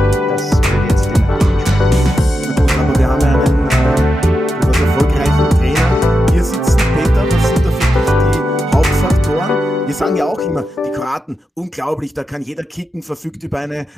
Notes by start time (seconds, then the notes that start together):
Already playing: G1 D3 G3 D4 F#4 G4 B4 F#5
0.13 closed hi-hat
0.38 closed hi-hat
0.52 G1 D4 F#4 G4 A4, kick, closed hi-hat
0.64 F#1, clap, closed hi-hat
0.89 G1 D4 F#4 G4 B4, kick, closed hi-hat
1.03 closed hi-hat
1.15 F#1, kick, closed hi-hat
1.28 D4 F#4 G4 A4
1.41 F#1, kick, clap, closed hi-hat
1.66 G1, snare, clap, closed hi-hat
1.80 D4 F#4 G4 B4
1.92 C2, snare, open hi-hat
2.06 snare
2.17 D2 A3 C4 D4 F#4 A4 C5, kick, crash
2.43 closed hi-hat
2.57 C2 D4 F#4 A4 C5, kick, closed hi-hat
2.69 D2, clap, closed hi-hat
2.94 C2 D4 F#4 A4 C5, kick, closed hi-hat
3.20 C2, closed hi-hat
3.34 D4 F#4 A4 B4
3.46 D2, kick, closed hi-hat
3.71 B1, clap, closed hi-hat
3.85 D4 F#4 A4 C5
3.97 D2, closed hi-hat
4.23 E2 G3 D4 F#4 G4 A4 F#5, closed hi-hat
4.49 closed hi-hat
4.62 D2 D4 F#4 G4 A4, kick, closed hi-hat
4.74 E2, clap, closed hi-hat
4.99 D2 D4 F#4 G4 A4 B5, kick, closed hi-hat
5.25 D2 A5, closed hi-hat
5.39 D4 F#4 G4 A4
5.51 E2 G5, kick, closed hi-hat
5.76 B1 F#5, clap, closed hi-hat
5.90 D4 F#4 G4 A4
6.02 A1 C3 C4 G4 A4 B4 E5, closed hi-hat
6.28 kick, closed hi-hat
6.54 closed hi-hat
6.67 B1 C4 G4 A4 B4, kick, closed hi-hat
6.79 A1, clap, closed hi-hat
7.05 B1 C4 G4 A4 B4, kick, closed hi-hat
7.30 A1, closed hi-hat
7.44 C4 G4 A4 C5
7.56 A1, kick, closed hi-hat
7.82 B1, clap, closed hi-hat
7.95 C4 G4 A4 B4
8.07 G1 D3 G3 B3 D4 F#4 G4 B4 F#5, closed hi-hat
8.33 closed hi-hat
8.59 closed hi-hat
8.72 G1 D4 F#4 G4 A4, kick, closed hi-hat
8.84 F#1, clap, closed hi-hat
9.10 G1 D4 F#4 G4 D5, kick, closed hi-hat
9.24 closed hi-hat
9.49 D4 F#4 G4 B4
10.00 D4 F#4 G4 A4
10.38 D4 G4 B4
10.77 D4 G4 D5